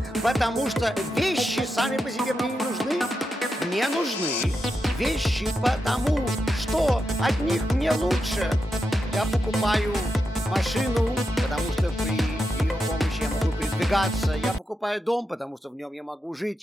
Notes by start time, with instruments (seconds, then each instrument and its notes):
Already playing: ambient pad A3, analog synth pad E4 A4 E5, riser
0.05 analog synth bass A1, closed hi-hat
0.15 analog synth bass A1, acid bass A3, snare, open hi-hat
0.25 analog synth bass A1, cross-stick, open hi-hat
0.35 acid bass A3, kick, snare, closed hi-hat
0.45 analog synth bass A1, closed hi-hat
0.56 analog synth bass A1, acid bass A3, open hi-hat
0.66 analog synth bass A1, snare, closed hi-hat
0.76 acid bass A3, kick, cross-stick, closed hi-hat
0.86 analog synth bass A2, closed hi-hat
0.96 analog synth bass A1, acid bass G3, snare, open hi-hat
1.07 analog synth bass A1, closed hi-hat
1.17 acid bass A3, kick, snare, closed hi-hat
1.27 analog synth bass A1, closed hi-hat
1.37 analog synth bass A2, acid bass B3, snare, open hi-hat
1.48 analog synth bass A1, closed hi-hat
1.58 acid bass B3, kick, snare, closed hi-hat
1.68 analog synth bass A1, closed hi-hat
1.78 analog synth bass A1, acid bass A3, snare, open hi-hat
1.88 analog synth bass A1, closed hi-hat
1.99 acid bass A3, kick, snare, closed hi-hat
2.09 analog synth bass A1, closed hi-hat
2.19 analog synth bass A1, acid bass B3, snare, open hi-hat
2.29 analog synth bass A1, closed hi-hat
2.39 acid bass B3, kick, snare, closed hi-hat
2.50 analog synth bass A2, closed hi-hat
2.60 analog synth bass A1, acid bass A3, snare, open hi-hat
2.70 analog synth bass A1, open hi-hat
2.80 acid bass A3, kick, snare
2.90 analog synth bass A1, snare, closed hi-hat
3.01 analog synth bass A2, acid bass B3, snare, open hi-hat
3.11 analog synth bass A1, snare, closed hi-hat
3.21 acid bass A3, kick, snare, closed hi-hat
3.31 analog synth bass A1, snare, closed hi-hat
3.41 analog synth bass A1, acid bass B3, snare, open hi-hat
3.52 analog synth bass A1, snare, open hi-hat
3.62 acid bass A3, kick, snare, closed hi-hat, reverse cymbal
3.72 analog synth bass A1, snare, closed hi-hat
3.82 analog synth bass A1, acid bass A3, snare, open hi-hat
3.92 analog synth bass A2, snare, closed hi-hat
4.23 closed hi-hat
4.28 closed hi-hat
4.33 closed hi-hat
4.38 closed hi-hat
4.43 ambient pad A3, acid bass A3, kick, crash, impact
4.54 analog synth bass A1, cross-stick, closed hi-hat
4.64 analog synth bass A2, acid bass B3, open hi-hat
4.74 analog synth bass A1, closed hi-hat
4.84 acid bass B3, kick, snare, closed hi-hat
4.95 analog synth bass A1, closed hi-hat
5.05 analog synth bass A1, acid bass A3, cross-stick, open hi-hat
5.15 analog synth bass A1, closed hi-hat
5.25 acid bass A3, kick, closed hi-hat
5.35 analog synth bass A1, closed hi-hat
5.46 analog synth bass A1, acid bass A3, open hi-hat
5.56 analog synth bass A2, closed hi-hat
5.66 acid bass G3, kick, cross-stick, snare, closed hi-hat
5.76 analog synth bass A1, closed hi-hat
5.86 analog synth bass A2, acid bass A3, open hi-hat
5.97 analog synth bass A1, open hi-hat
6.07 acid bass A3, kick, closed hi-hat
6.17 analog synth bass A1, cross-stick, closed hi-hat
6.27 analog synth bass A2, acid bass A3, open hi-hat
6.37 analog synth bass A1, closed hi-hat
6.48 acid bass G3, kick, snare, closed hi-hat
6.58 analog synth bass A1, closed hi-hat
6.68 analog synth bass A1, acid bass A3, open hi-hat
6.78 analog synth bass A1, cross-stick, open hi-hat
6.88 acid bass A3, kick, closed hi-hat
6.99 analog synth bass A1, closed hi-hat
7.09 analog synth bass A1, acid bass A3, open hi-hat
7.19 analog synth bass A2, closed hi-hat
7.29 acid bass A3, kick, cross-stick, snare, closed hi-hat
7.39 analog synth bass A1, closed hi-hat
7.50 analog synth bass A2, acid bass G3, open hi-hat
7.60 analog synth bass A1, closed hi-hat
7.70 acid bass A3, kick, closed hi-hat
7.80 analog synth bass A1, closed hi-hat
7.90 analog synth bass A2, acid bass B3, cross-stick, open hi-hat
8.01 analog synth bass A1, closed hi-hat
8.11 acid bass B3, kick, snare, closed hi-hat
8.21 analog synth bass A1, closed hi-hat
8.31 analog synth bass A1, acid bass A3, open hi-hat
8.41 analog synth bass A1, cross-stick, closed hi-hat
8.52 acid bass A3, kick, closed hi-hat
8.62 analog synth bass A1, closed hi-hat
8.72 analog synth bass A1, acid bass A3, open hi-hat
8.82 analog synth bass A2, closed hi-hat
8.92 acid bass G3, kick, snare, closed hi-hat
9.03 analog synth bass A1, cross-stick, closed hi-hat
9.13 analog synth bass A2, acid bass A3, open hi-hat
9.23 analog synth bass A1, open hi-hat
9.33 acid bass A3, kick, closed hi-hat
9.43 analog synth bass A1, closed hi-hat
9.54 analog synth bass A2, acid bass A3, cross-stick, open hi-hat
9.64 analog synth bass A1, closed hi-hat
9.74 acid bass G3, kick, snare, closed hi-hat
9.84 analog synth bass A1, closed hi-hat
9.94 analog synth bass A1, acid bass A3, snare, open hi-hat
10.05 analog synth bass A1, open hi-hat
10.15 acid bass A3, kick, cross-stick, closed hi-hat
10.25 analog synth bass A1, closed hi-hat
10.35 analog synth bass A1, acid bass A3, open hi-hat
10.45 analog synth bass A2, closed hi-hat
10.56 acid bass A3, kick, snare, closed hi-hat
10.66 analog synth bass G1, cross-stick, closed hi-hat
10.76 analog synth bass A2, acid bass G3, open hi-hat
10.86 analog synth bass A1, closed hi-hat
10.96 acid bass A3, kick, closed hi-hat
11.07 analog synth bass A1, cross-stick, closed hi-hat
11.17 analog synth bass A2, acid bass B3, open hi-hat
11.27 analog synth bass A1, closed hi-hat
11.37 acid bass B3, kick, snare, closed hi-hat
11.48 analog synth bass A1, closed hi-hat
11.58 analog synth bass A1, acid bass A3, cross-stick, open hi-hat
11.68 analog synth bass A1, closed hi-hat
11.78 acid bass A3, kick, closed hi-hat
11.88 analog synth bass A1, closed hi-hat
11.99 analog synth bass A1, acid bass A3, open hi-hat
12.09 analog synth bass A2, closed hi-hat
12.19 acid bass B3, kick, cross-stick, snare, closed hi-hat
12.29 analog synth bass A1, closed hi-hat
12.39 analog synth bass A2, acid bass A3, open hi-hat
12.50 analog synth bass A1, open hi-hat
12.60 acid bass A3, kick, closed hi-hat
12.70 analog synth bass A1, cross-stick, closed hi-hat
12.80 analog synth bass A2, acid bass A3, open hi-hat
12.90 analog synth bass A1, closed hi-hat
13.01 acid bass G3, kick, snare, closed hi-hat
13.11 analog synth bass A1, closed hi-hat
13.21 analog synth bass A1, acid bass A3, open hi-hat
13.31 analog synth bass A1, cross-stick, open hi-hat
13.41 acid bass A3, kick, closed hi-hat
13.52 analog synth bass A1, closed hi-hat
13.62 analog synth bass A1, acid bass A3, open hi-hat
13.72 analog synth bass A2, closed hi-hat
13.82 acid bass A3, kick, cross-stick, snare, closed hi-hat
13.92 analog synth bass A1, closed hi-hat
14.03 analog synth bass A2, acid bass G3, open hi-hat
14.13 analog synth bass A1, closed hi-hat
14.23 acid bass A3, kick, closed hi-hat
14.33 analog synth bass A1, closed hi-hat
14.43 analog synth bass A2, acid bass B3, cross-stick, open hi-hat
14.54 analog synth bass A1, closed hi-hat